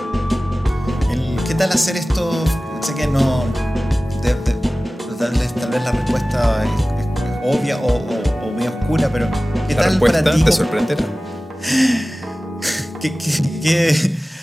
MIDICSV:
0, 0, Header, 1, 8, 480
1, 0, Start_track
1, 0, Key_signature, 3, "minor"
1, 0, Tempo, 722892
1, 1635, Time_signature, 4, 2, 24, 8
1, 9275, End_track
2, 0, Start_track
2, 0, Title_t, "Flute"
2, 0, Program_c, 0, 73
2, 0, Note_on_c, 0, 86, 127
2, 446, Note_on_c, 0, 85, 103
2, 456, Note_off_c, 0, 86, 0
2, 680, Note_off_c, 0, 85, 0
2, 695, Note_on_c, 0, 83, 98
2, 747, Note_off_c, 0, 83, 0
2, 931, Note_on_c, 0, 81, 97
2, 1377, Note_off_c, 0, 81, 0
2, 1412, Note_on_c, 0, 85, 102
2, 2817, Note_off_c, 0, 85, 0
2, 3813, Note_on_c, 0, 81, 125
2, 4412, Note_on_c, 0, 83, 117
2, 4422, Note_off_c, 0, 81, 0
2, 4531, Note_on_c, 0, 80, 105
2, 4541, Note_off_c, 0, 83, 0
2, 4758, Note_off_c, 0, 80, 0
2, 4762, Note_on_c, 0, 78, 118
2, 5230, Note_on_c, 0, 76, 95
2, 5240, Note_off_c, 0, 78, 0
2, 5482, Note_on_c, 0, 80, 100
2, 5492, Note_off_c, 0, 76, 0
2, 5507, Note_on_c, 0, 78, 109
2, 5513, Note_off_c, 0, 80, 0
2, 6919, Note_off_c, 0, 78, 0
2, 9275, End_track
3, 0, Start_track
3, 0, Title_t, "Synth bell"
3, 0, Program_c, 1, 98
3, 0, Control_c, 1, 64, 127
3, 0, Note_on_c, 1, 61, 82
3, 0, Note_on_c, 1, 69, 94
3, 420, Note_off_c, 1, 69, 0
3, 429, Note_on_c, 1, 66, 77
3, 557, Note_off_c, 1, 66, 0
3, 668, Note_on_c, 1, 73, 78
3, 901, Note_off_c, 1, 73, 0
3, 909, Note_on_c, 1, 69, 108
3, 1381, Note_off_c, 1, 69, 0
3, 1392, Note_on_c, 1, 66, 82
3, 1518, Note_off_c, 1, 66, 0
3, 1629, Note_on_c, 1, 73, 80
3, 1861, Note_off_c, 1, 73, 0
3, 1869, Note_on_c, 1, 69, 99
3, 2342, Note_off_c, 1, 69, 0
3, 2349, Note_on_c, 1, 66, 73
3, 2477, Note_off_c, 1, 66, 0
3, 2593, Note_on_c, 1, 73, 78
3, 2823, Note_off_c, 1, 73, 0
3, 2835, Note_on_c, 1, 69, 103
3, 3304, Note_off_c, 1, 69, 0
3, 3314, Note_on_c, 1, 66, 79
3, 3439, Note_off_c, 1, 66, 0
3, 3552, Note_on_c, 1, 74, 87
3, 3564, Control_c, 1, 64, 0
3, 3568, Note_off_c, 1, 61, 0
3, 3683, Control_c, 1, 64, 127
3, 3783, Note_off_c, 1, 74, 0
3, 3794, Note_on_c, 1, 71, 93
3, 4264, Note_off_c, 1, 71, 0
3, 4272, Note_on_c, 1, 68, 80
3, 4398, Note_off_c, 1, 68, 0
3, 4513, Note_on_c, 1, 74, 82
3, 4743, Note_off_c, 1, 74, 0
3, 4754, Note_on_c, 1, 71, 106
3, 5224, Note_off_c, 1, 71, 0
3, 5236, Note_on_c, 1, 68, 78
3, 5360, Note_off_c, 1, 68, 0
3, 5473, Note_on_c, 1, 74, 83
3, 5703, Note_off_c, 1, 74, 0
3, 5718, Note_on_c, 1, 71, 99
3, 6186, Note_off_c, 1, 71, 0
3, 6194, Note_on_c, 1, 68, 83
3, 6319, Note_off_c, 1, 68, 0
3, 6433, Note_on_c, 1, 74, 76
3, 6552, Note_off_c, 1, 74, 0
3, 6675, Note_on_c, 1, 66, 109
3, 6793, Note_off_c, 1, 66, 0
3, 7152, Note_on_c, 1, 74, 80
3, 7278, Note_off_c, 1, 74, 0
3, 7286, Note_on_c, 1, 71, 102
3, 7390, Note_off_c, 1, 71, 0
3, 7405, Control_c, 1, 64, 0
3, 7537, Control_c, 1, 64, 127
3, 9275, End_track
4, 0, Start_track
4, 0, Title_t, "String machine"
4, 0, Program_c, 2, 50
4, 0, Note_on_c, 2, 57, 91
4, 0, Note_on_c, 2, 66, 84
4, 0, Note_on_c, 2, 76, 102
4, 3521, Note_off_c, 2, 76, 0
4, 3523, Note_off_c, 2, 57, 0
4, 3523, Note_off_c, 2, 66, 0
4, 3560, Note_on_c, 2, 66, 82
4, 3560, Note_on_c, 2, 71, 104
4, 3562, Note_on_c, 2, 56, 90
4, 7371, Note_off_c, 2, 66, 0
4, 7371, Note_off_c, 2, 71, 0
4, 7372, Note_off_c, 2, 56, 0
4, 7400, Note_on_c, 2, 57, 80
4, 7401, Note_on_c, 2, 66, 75
4, 7401, Note_on_c, 2, 76, 93
4, 9275, Note_off_c, 2, 57, 0
4, 9275, Note_off_c, 2, 66, 0
4, 9275, Note_off_c, 2, 76, 0
4, 9275, End_track
5, 0, Start_track
5, 0, Title_t, "Tine electric piano"
5, 0, Program_c, 3, 4
5, 0, Control_c, 3, 64, 127
5, 0, Note_on_c, 3, 57, 86
5, 0, Note_on_c, 3, 64, 87
5, 0, Note_on_c, 3, 80, 96
5, 402, Note_off_c, 3, 57, 0
5, 410, Note_off_c, 3, 64, 0
5, 417, Note_off_c, 3, 80, 0
5, 430, Note_on_c, 3, 57, 82
5, 446, Note_on_c, 3, 64, 77
5, 461, Note_on_c, 3, 78, 93
5, 1606, Note_off_c, 3, 57, 0
5, 1614, Note_off_c, 3, 64, 0
5, 1622, Note_off_c, 3, 78, 0
5, 1624, Note_on_c, 3, 57, 89
5, 1640, Note_on_c, 3, 64, 82
5, 1655, Note_on_c, 3, 80, 96
5, 2323, Note_off_c, 3, 57, 0
5, 2332, Note_off_c, 3, 64, 0
5, 2339, Note_off_c, 3, 80, 0
5, 2344, Note_on_c, 3, 57, 87
5, 2361, Note_on_c, 3, 64, 84
5, 2376, Note_on_c, 3, 80, 100
5, 3524, Note_off_c, 3, 57, 0
5, 3532, Note_off_c, 3, 64, 0
5, 3539, Note_on_c, 3, 59, 96
5, 3540, Note_off_c, 3, 80, 0
5, 3554, Note_on_c, 3, 62, 79
5, 3564, Control_c, 3, 64, 0
5, 3570, Note_on_c, 3, 66, 99
5, 3693, Control_c, 3, 64, 127
5, 4241, Note_off_c, 3, 59, 0
5, 4249, Note_off_c, 3, 62, 0
5, 4257, Note_off_c, 3, 66, 0
5, 4262, Note_on_c, 3, 59, 87
5, 4276, Note_on_c, 3, 62, 81
5, 4293, Note_on_c, 3, 66, 99
5, 5442, Note_off_c, 3, 59, 0
5, 5450, Note_off_c, 3, 62, 0
5, 5458, Note_off_c, 3, 66, 0
5, 5463, Note_on_c, 3, 59, 92
5, 5481, Note_on_c, 3, 62, 81
5, 5494, Note_on_c, 3, 66, 93
5, 6163, Note_off_c, 3, 59, 0
5, 6172, Note_off_c, 3, 62, 0
5, 6179, Note_off_c, 3, 66, 0
5, 6183, Note_on_c, 3, 59, 92
5, 6199, Note_on_c, 3, 62, 83
5, 6216, Note_on_c, 3, 66, 90
5, 6888, Note_off_c, 3, 59, 0
5, 6895, Note_off_c, 3, 62, 0
5, 6904, Note_off_c, 3, 66, 0
5, 6911, Note_on_c, 3, 59, 84
5, 6919, Note_on_c, 3, 62, 78
5, 6929, Note_on_c, 3, 66, 88
5, 7013, Note_off_c, 3, 59, 0
5, 7017, Note_off_c, 3, 62, 0
5, 7022, Note_off_c, 3, 66, 0
5, 7048, Note_on_c, 3, 59, 81
5, 7056, Note_on_c, 3, 62, 71
5, 7061, Note_on_c, 3, 66, 89
5, 7370, Note_off_c, 3, 59, 0
5, 7374, Note_off_c, 3, 62, 0
5, 7377, Note_off_c, 3, 66, 0
5, 7385, Note_on_c, 3, 42, 76
5, 7398, Note_on_c, 3, 57, 66
5, 7403, Control_c, 3, 64, 0
5, 7408, Note_on_c, 3, 64, 65
5, 7417, Note_on_c, 3, 68, 84
5, 7533, Control_c, 3, 64, 127
5, 8084, Note_off_c, 3, 42, 0
5, 8091, Note_off_c, 3, 57, 0
5, 8096, Note_off_c, 3, 64, 0
5, 8100, Note_off_c, 3, 68, 0
5, 8111, Note_on_c, 3, 42, 68
5, 8121, Note_on_c, 3, 57, 66
5, 8133, Note_on_c, 3, 64, 66
5, 8146, Note_on_c, 3, 68, 79
5, 9275, Note_off_c, 3, 42, 0
5, 9275, Note_off_c, 3, 57, 0
5, 9275, Note_off_c, 3, 64, 0
5, 9275, Note_off_c, 3, 68, 0
5, 9275, End_track
6, 0, Start_track
6, 0, Title_t, "Fingered electric bass"
6, 0, Program_c, 4, 33
6, 89, Note_on_c, 4, 30, 94
6, 415, Note_off_c, 4, 30, 0
6, 442, Note_on_c, 4, 30, 81
6, 898, Note_off_c, 4, 30, 0
6, 918, Note_on_c, 4, 33, 100
6, 1032, Note_off_c, 4, 33, 0
6, 2010, Note_on_c, 4, 30, 99
6, 2336, Note_off_c, 4, 30, 0
6, 2361, Note_on_c, 4, 30, 85
6, 2817, Note_off_c, 4, 30, 0
6, 3078, Note_on_c, 4, 30, 102
6, 3192, Note_off_c, 4, 30, 0
6, 3935, Note_on_c, 4, 32, 98
6, 4259, Note_off_c, 4, 32, 0
6, 4277, Note_on_c, 4, 32, 79
6, 4735, Note_off_c, 4, 32, 0
6, 4764, Note_on_c, 4, 35, 108
6, 4875, Note_off_c, 4, 35, 0
6, 5854, Note_on_c, 4, 32, 100
6, 6178, Note_off_c, 4, 32, 0
6, 6204, Note_on_c, 4, 32, 84
6, 6659, Note_off_c, 4, 32, 0
6, 6682, Note_on_c, 4, 38, 103
6, 6918, Note_on_c, 4, 30, 103
6, 6928, Note_off_c, 4, 38, 0
6, 7032, Note_off_c, 4, 30, 0
6, 7297, Note_on_c, 4, 44, 92
6, 7387, Note_off_c, 4, 44, 0
6, 9275, End_track
7, 0, Start_track
7, 0, Title_t, "Darbuka"
7, 89, Note_on_c, 9, 63, 50
7, 155, Note_off_c, 9, 63, 0
7, 198, Note_on_c, 9, 63, 38
7, 264, Note_off_c, 9, 63, 0
7, 434, Note_on_c, 9, 63, 84
7, 501, Note_off_c, 9, 63, 0
7, 564, Note_on_c, 9, 63, 51
7, 631, Note_off_c, 9, 63, 0
7, 680, Note_on_c, 9, 63, 37
7, 747, Note_off_c, 9, 63, 0
7, 916, Note_on_c, 9, 63, 87
7, 983, Note_off_c, 9, 63, 0
7, 1048, Note_on_c, 9, 63, 57
7, 1115, Note_off_c, 9, 63, 0
7, 1159, Note_on_c, 9, 63, 37
7, 1226, Note_off_c, 9, 63, 0
7, 1399, Note_on_c, 9, 63, 94
7, 1465, Note_off_c, 9, 63, 0
7, 1538, Note_on_c, 9, 63, 52
7, 1604, Note_off_c, 9, 63, 0
7, 1642, Note_on_c, 9, 63, 43
7, 1708, Note_off_c, 9, 63, 0
7, 1881, Note_on_c, 9, 63, 83
7, 1947, Note_off_c, 9, 63, 0
7, 2013, Note_on_c, 9, 63, 52
7, 2080, Note_off_c, 9, 63, 0
7, 2119, Note_on_c, 9, 63, 37
7, 2185, Note_off_c, 9, 63, 0
7, 2361, Note_on_c, 9, 63, 77
7, 2427, Note_off_c, 9, 63, 0
7, 2493, Note_on_c, 9, 63, 49
7, 2559, Note_off_c, 9, 63, 0
7, 2603, Note_on_c, 9, 63, 36
7, 2670, Note_off_c, 9, 63, 0
7, 2834, Note_on_c, 9, 63, 88
7, 2901, Note_off_c, 9, 63, 0
7, 2967, Note_on_c, 9, 63, 47
7, 3034, Note_off_c, 9, 63, 0
7, 3079, Note_on_c, 9, 63, 39
7, 3146, Note_off_c, 9, 63, 0
7, 3319, Note_on_c, 9, 63, 82
7, 3386, Note_off_c, 9, 63, 0
7, 3454, Note_on_c, 9, 63, 54
7, 3520, Note_off_c, 9, 63, 0
7, 3564, Note_on_c, 9, 63, 39
7, 3630, Note_off_c, 9, 63, 0
7, 3801, Note_on_c, 9, 63, 92
7, 3868, Note_off_c, 9, 63, 0
7, 3928, Note_on_c, 9, 63, 50
7, 3994, Note_off_c, 9, 63, 0
7, 4036, Note_on_c, 9, 63, 40
7, 4103, Note_off_c, 9, 63, 0
7, 4278, Note_on_c, 9, 63, 88
7, 4344, Note_off_c, 9, 63, 0
7, 4417, Note_on_c, 9, 63, 48
7, 4483, Note_off_c, 9, 63, 0
7, 4520, Note_on_c, 9, 63, 36
7, 4587, Note_off_c, 9, 63, 0
7, 4757, Note_on_c, 9, 63, 99
7, 4823, Note_off_c, 9, 63, 0
7, 4894, Note_on_c, 9, 63, 50
7, 4961, Note_off_c, 9, 63, 0
7, 5002, Note_on_c, 9, 63, 36
7, 5068, Note_off_c, 9, 63, 0
7, 5237, Note_on_c, 9, 63, 91
7, 5304, Note_off_c, 9, 63, 0
7, 5366, Note_on_c, 9, 63, 51
7, 5433, Note_off_c, 9, 63, 0
7, 5481, Note_on_c, 9, 63, 36
7, 5547, Note_off_c, 9, 63, 0
7, 5719, Note_on_c, 9, 63, 90
7, 5786, Note_off_c, 9, 63, 0
7, 5853, Note_on_c, 9, 63, 56
7, 5919, Note_off_c, 9, 63, 0
7, 5968, Note_on_c, 9, 63, 42
7, 6035, Note_off_c, 9, 63, 0
7, 6195, Note_on_c, 9, 63, 97
7, 6261, Note_off_c, 9, 63, 0
7, 6331, Note_on_c, 9, 63, 50
7, 6398, Note_off_c, 9, 63, 0
7, 6446, Note_on_c, 9, 63, 38
7, 6512, Note_off_c, 9, 63, 0
7, 6687, Note_on_c, 9, 63, 91
7, 6753, Note_off_c, 9, 63, 0
7, 6813, Note_on_c, 9, 63, 54
7, 6879, Note_off_c, 9, 63, 0
7, 6925, Note_on_c, 9, 63, 39
7, 6992, Note_off_c, 9, 63, 0
7, 7163, Note_on_c, 9, 63, 90
7, 7229, Note_off_c, 9, 63, 0
7, 7294, Note_on_c, 9, 63, 45
7, 7361, Note_off_c, 9, 63, 0
7, 7405, Note_on_c, 9, 63, 33
7, 7471, Note_off_c, 9, 63, 0
7, 7639, Note_on_c, 9, 63, 76
7, 7705, Note_off_c, 9, 63, 0
7, 7776, Note_on_c, 9, 63, 38
7, 7842, Note_off_c, 9, 63, 0
7, 7884, Note_on_c, 9, 63, 32
7, 7950, Note_off_c, 9, 63, 0
7, 8121, Note_on_c, 9, 63, 73
7, 8187, Note_off_c, 9, 63, 0
7, 8252, Note_on_c, 9, 63, 46
7, 8318, Note_off_c, 9, 63, 0
7, 8362, Note_on_c, 9, 63, 34
7, 8428, Note_off_c, 9, 63, 0
7, 8600, Note_on_c, 9, 63, 72
7, 8666, Note_off_c, 9, 63, 0
7, 8732, Note_on_c, 9, 63, 40
7, 8798, Note_off_c, 9, 63, 0
7, 8840, Note_on_c, 9, 63, 33
7, 8906, Note_off_c, 9, 63, 0
7, 9083, Note_on_c, 9, 63, 80
7, 9149, Note_off_c, 9, 63, 0
7, 9204, Note_on_c, 9, 63, 43
7, 9270, Note_off_c, 9, 63, 0
7, 9275, End_track
8, 0, Start_track
8, 0, Title_t, "Drums"
8, 88, Note_on_c, 9, 38, 48
8, 154, Note_off_c, 9, 38, 0
8, 199, Note_on_c, 9, 42, 94
8, 208, Note_on_c, 9, 38, 127
8, 265, Note_off_c, 9, 42, 0
8, 274, Note_off_c, 9, 38, 0
8, 338, Note_on_c, 9, 38, 41
8, 405, Note_off_c, 9, 38, 0
8, 437, Note_on_c, 9, 36, 88
8, 438, Note_on_c, 9, 42, 64
8, 503, Note_off_c, 9, 36, 0
8, 504, Note_off_c, 9, 42, 0
8, 579, Note_on_c, 9, 38, 54
8, 646, Note_off_c, 9, 38, 0
8, 673, Note_on_c, 9, 36, 119
8, 676, Note_on_c, 9, 42, 79
8, 739, Note_off_c, 9, 36, 0
8, 743, Note_off_c, 9, 42, 0
8, 918, Note_on_c, 9, 42, 70
8, 984, Note_off_c, 9, 42, 0
8, 1151, Note_on_c, 9, 42, 91
8, 1157, Note_on_c, 9, 38, 116
8, 1217, Note_off_c, 9, 42, 0
8, 1223, Note_off_c, 9, 38, 0
8, 1287, Note_on_c, 9, 42, 45
8, 1354, Note_off_c, 9, 42, 0
8, 1395, Note_on_c, 9, 36, 105
8, 1395, Note_on_c, 9, 42, 74
8, 1461, Note_off_c, 9, 36, 0
8, 1461, Note_off_c, 9, 42, 0
8, 1540, Note_on_c, 9, 38, 50
8, 1607, Note_off_c, 9, 38, 0
8, 1634, Note_on_c, 9, 36, 121
8, 1636, Note_on_c, 9, 42, 98
8, 1701, Note_off_c, 9, 36, 0
8, 1702, Note_off_c, 9, 42, 0
8, 1876, Note_on_c, 9, 42, 64
8, 1943, Note_off_c, 9, 42, 0
8, 2117, Note_on_c, 9, 42, 100
8, 2128, Note_on_c, 9, 38, 127
8, 2183, Note_off_c, 9, 42, 0
8, 2194, Note_off_c, 9, 38, 0
8, 2257, Note_on_c, 9, 38, 37
8, 2323, Note_off_c, 9, 38, 0
8, 2355, Note_on_c, 9, 42, 72
8, 2421, Note_off_c, 9, 42, 0
8, 2491, Note_on_c, 9, 38, 61
8, 2557, Note_off_c, 9, 38, 0
8, 2596, Note_on_c, 9, 36, 104
8, 2601, Note_on_c, 9, 42, 97
8, 2662, Note_off_c, 9, 36, 0
8, 2667, Note_off_c, 9, 42, 0
8, 2731, Note_on_c, 9, 42, 48
8, 2798, Note_off_c, 9, 42, 0
8, 2833, Note_on_c, 9, 42, 68
8, 2837, Note_on_c, 9, 36, 100
8, 2899, Note_off_c, 9, 42, 0
8, 2903, Note_off_c, 9, 36, 0
8, 2965, Note_on_c, 9, 36, 92
8, 3031, Note_off_c, 9, 36, 0
8, 3075, Note_on_c, 9, 42, 87
8, 3082, Note_on_c, 9, 38, 108
8, 3141, Note_off_c, 9, 42, 0
8, 3149, Note_off_c, 9, 38, 0
8, 3216, Note_on_c, 9, 38, 40
8, 3282, Note_off_c, 9, 38, 0
8, 3315, Note_on_c, 9, 42, 68
8, 3381, Note_off_c, 9, 42, 0
8, 3454, Note_on_c, 9, 38, 45
8, 3520, Note_off_c, 9, 38, 0
8, 3552, Note_on_c, 9, 42, 86
8, 3556, Note_on_c, 9, 36, 114
8, 3618, Note_off_c, 9, 42, 0
8, 3622, Note_off_c, 9, 36, 0
8, 3690, Note_on_c, 9, 38, 58
8, 3757, Note_off_c, 9, 38, 0
8, 3796, Note_on_c, 9, 42, 61
8, 3799, Note_on_c, 9, 38, 43
8, 3862, Note_off_c, 9, 42, 0
8, 3866, Note_off_c, 9, 38, 0
8, 3938, Note_on_c, 9, 38, 52
8, 4005, Note_off_c, 9, 38, 0
8, 4027, Note_on_c, 9, 42, 92
8, 4044, Note_on_c, 9, 38, 127
8, 4093, Note_off_c, 9, 42, 0
8, 4111, Note_off_c, 9, 38, 0
8, 4173, Note_on_c, 9, 38, 39
8, 4239, Note_off_c, 9, 38, 0
8, 4273, Note_on_c, 9, 36, 89
8, 4274, Note_on_c, 9, 42, 67
8, 4340, Note_off_c, 9, 36, 0
8, 4340, Note_off_c, 9, 42, 0
8, 4410, Note_on_c, 9, 38, 51
8, 4476, Note_off_c, 9, 38, 0
8, 4509, Note_on_c, 9, 36, 109
8, 4511, Note_on_c, 9, 42, 92
8, 4575, Note_off_c, 9, 36, 0
8, 4577, Note_off_c, 9, 42, 0
8, 4753, Note_on_c, 9, 42, 64
8, 4819, Note_off_c, 9, 42, 0
8, 4994, Note_on_c, 9, 42, 87
8, 5003, Note_on_c, 9, 38, 113
8, 5060, Note_off_c, 9, 42, 0
8, 5070, Note_off_c, 9, 38, 0
8, 5134, Note_on_c, 9, 42, 45
8, 5200, Note_off_c, 9, 42, 0
8, 5236, Note_on_c, 9, 36, 92
8, 5238, Note_on_c, 9, 42, 69
8, 5303, Note_off_c, 9, 36, 0
8, 5305, Note_off_c, 9, 42, 0
8, 5376, Note_on_c, 9, 38, 50
8, 5442, Note_off_c, 9, 38, 0
8, 5474, Note_on_c, 9, 42, 99
8, 5481, Note_on_c, 9, 36, 115
8, 5540, Note_off_c, 9, 42, 0
8, 5548, Note_off_c, 9, 36, 0
8, 5717, Note_on_c, 9, 42, 66
8, 5783, Note_off_c, 9, 42, 0
8, 5964, Note_on_c, 9, 42, 104
8, 5967, Note_on_c, 9, 38, 109
8, 6031, Note_off_c, 9, 42, 0
8, 6033, Note_off_c, 9, 38, 0
8, 6103, Note_on_c, 9, 38, 43
8, 6170, Note_off_c, 9, 38, 0
8, 6202, Note_on_c, 9, 42, 69
8, 6268, Note_off_c, 9, 42, 0
8, 6338, Note_on_c, 9, 38, 61
8, 6405, Note_off_c, 9, 38, 0
8, 6438, Note_on_c, 9, 42, 61
8, 6446, Note_on_c, 9, 38, 41
8, 6504, Note_off_c, 9, 42, 0
8, 6512, Note_off_c, 9, 38, 0
8, 6585, Note_on_c, 9, 38, 45
8, 6651, Note_off_c, 9, 38, 0
8, 6685, Note_on_c, 9, 42, 78
8, 6691, Note_on_c, 9, 38, 107
8, 6751, Note_off_c, 9, 42, 0
8, 6758, Note_off_c, 9, 38, 0
8, 6820, Note_on_c, 9, 38, 36
8, 6887, Note_off_c, 9, 38, 0
8, 6914, Note_on_c, 9, 36, 94
8, 6920, Note_on_c, 9, 42, 59
8, 6980, Note_off_c, 9, 36, 0
8, 6987, Note_off_c, 9, 42, 0
8, 7055, Note_on_c, 9, 38, 54
8, 7122, Note_off_c, 9, 38, 0
8, 7165, Note_on_c, 9, 42, 77
8, 7171, Note_on_c, 9, 38, 100
8, 7232, Note_off_c, 9, 42, 0
8, 7238, Note_off_c, 9, 38, 0
8, 7288, Note_on_c, 9, 42, 85
8, 7301, Note_on_c, 9, 38, 93
8, 7355, Note_off_c, 9, 42, 0
8, 7367, Note_off_c, 9, 38, 0
8, 9275, End_track
0, 0, End_of_file